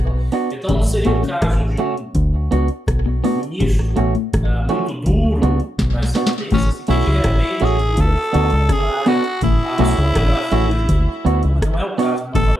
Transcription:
Already playing: fingered electric bass B1
0.32 clean electric guitar B3 D4 F#4, open hi-hat
0.50 closed hi-hat
0.69 fingered electric bass A1, clean electric guitar C#3, kick, closed hi-hat
1.05 fingered electric bass A1, clean electric guitar B2 A3 C#4 F#4, closed hi-hat
1.23 clean electric guitar C#3, closed hi-hat
1.42 fingered electric bass A1, kick, cross-stick, closed hi-hat
1.77 clean electric guitar A3 C#4 F#4, closed hi-hat
1.97 closed hi-hat
2.15 fingered electric bass D2, kick, closed hi-hat
2.51 fingered electric bass C#2, clean electric guitar B3 D4 F#4, closed hi-hat
2.68 closed hi-hat
2.87 fingered electric bass B1, kick, cross-stick, closed hi-hat
3.06 clean electric guitar B2
3.24 clean electric guitar A2 B3 D4 F#4, open hi-hat
3.43 muted clean electric guitar stroke, closed hi-hat
3.60 fingered electric bass A1, clean electric guitar C#3, kick, closed hi-hat
3.79 cross-stick
3.96 fingered electric bass A1, clean electric guitar B2 A3 C#4 F#4, closed hi-hat
4.15 clean electric guitar A2, closed hi-hat
4.33 fingered electric bass A1, kick, cross-stick, closed hi-hat
4.69 clean electric guitar A3 C#4 F#4, closed hi-hat
4.89 closed hi-hat
5.06 fingered electric bass D2, kick, closed hi-hat
5.42 fingered electric bass C#2, clean electric guitar B3 D4 F#4, closed hi-hat
5.60 closed hi-hat
5.78 fingered electric bass B1, kick, snare, closed hi-hat
6.03 snare
6.15 clean electric guitar B3 D4 F#4, snare, open hi-hat
6.27 snare
6.33 closed hi-hat
6.50 fingered electric bass A1, clean electric guitar A2, tenor saxophone C#4, kick, closed hi-hat
6.87 fingered electric bass B1, clean electric guitar B2 A3 C#4 F#4, tenor saxophone E4, closed hi-hat
7.06 fingered electric bass C#2, closed hi-hat
7.24 fingered electric bass A1, kick, cross-stick, closed hi-hat
7.60 fingered electric bass A1, clean electric guitar A3 C#4 F#4, closed hi-hat
7.64 tenor saxophone G#4
7.79 closed hi-hat
7.97 fingered electric bass D2, tenor saxophone A4, kick, closed hi-hat
8.33 fingered electric bass D2, clean electric guitar B3 D4 F#4, closed hi-hat
8.50 fingered electric bass C#2, closed hi-hat
8.69 clean electric guitar C#3, tenor saxophone G#4, kick, cross-stick, closed hi-hat
9.06 clean electric guitar B2 B3 D4 F#4, tenor saxophone F#4, open hi-hat
9.24 closed hi-hat
9.41 fingered electric bass A1, clean electric guitar A2, tenor saxophone E4, kick, closed hi-hat
9.78 fingered electric bass B1, clean electric guitar A2 A3 C#4 F#4, closed hi-hat
9.97 fingered electric bass C#2, closed hi-hat
10.15 fingered electric bass A1, kick, cross-stick, closed hi-hat
10.52 fingered electric bass A1, clean electric guitar A3 C#4 F#4, closed hi-hat
10.71 closed hi-hat
10.89 fingered electric bass D2, kick, closed hi-hat
11.25 fingered electric bass D2, clean electric guitar B3 D4 F#4, closed hi-hat
11.43 fingered electric bass C#2, closed hi-hat
11.61 kick, cross-stick, closed hi-hat
11.98 clean electric guitar B3 D4 F#4, open hi-hat
12.18 closed hi-hat
12.35 fingered electric bass A1, clean electric guitar A2, tenor saxophone A4, kick, closed hi-hat

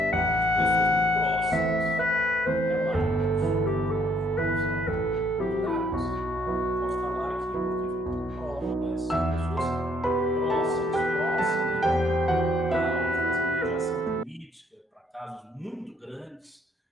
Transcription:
Already playing: grand piano G3 B3 D4, clarinet E5
0.13 grand piano A1, clarinet F#5
0.57 grand piano E3 A3 C4
1.52 grand piano E3 A3 C4, clarinet E5
1.99 clarinet B4
2.46 grand piano E3 A3 C4, clarinet C5
2.94 grand piano G1, clarinet A4
3.42 grand piano E3 B3 E4
3.66 clarinet G4
3.91 clarinet A4
4.38 grand piano E3 B3 E4, clarinet B4
4.87 grand piano A1, clarinet A4
5.38 grand piano F#3 C4 E4, clarinet G4
5.67 clarinet E4
5.92 grand piano B1, clarinet F#4
6.46 grand piano F#3 B3 E4
7.54 grand piano F#3 B3 E4
8.06 grand piano B1
8.61 grand piano F#3 B3 D#4
9.10 grand piano E2 E5 E6
9.57 grand piano B2 C5 C6
10.04 grand piano B3 B4 B5, clarinet G4
10.50 grand piano E4 A4 A5
10.93 grand piano B3 G4 G5, clarinet B4
11.38 grand piano G3 A4 A5
11.83 grand piano E2 G4 G5, clarinet C5
12.28 grand piano E3 F#4 F#5
12.71 grand piano C4 E4 E5, clarinet B4
13.18 grand piano E4
13.62 grand piano C4, clarinet A4
14.06 grand piano A3

